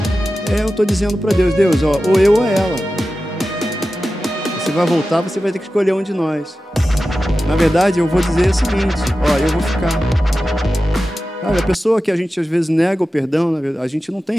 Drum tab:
CC |----------------|----------------|----------------|----------------|
HH |x-xxxxx-x-x-x---|x-xxxxx-x-x-x---|x-xxxxx-x-x-x---|----------------|
CP |----------------|----------------|----------------|----------------|
SD |o---o---o---o---|o---o---o---o---|o-o-o-o-o-o-o-o-|----------------|
BD |o---o---o---o---|o---o---o---o---|o---o---o---o---|----------------|

CC |x---------------|----------------|----------------|
HH |--x---x---x---x-|--x---x--xx---x-|--x---x---x---x-|
CP |--------x-------|--------x-------|--------x-------|
SD |--------o-------|--------o--o----|--------o-------|
BD |o---------------|o-----o---------|o---------------|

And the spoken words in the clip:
é, eu estou dizendo para Deus, Deus, ó, ou eu ou ela. Você vai voltar, você vai ter que escolher um de nós. Na verdade, eu vou dizer o seguinte, ó, eu vou ficar. Sabe, a pessoa que a gente às vezes nega o perdão, a gente não tem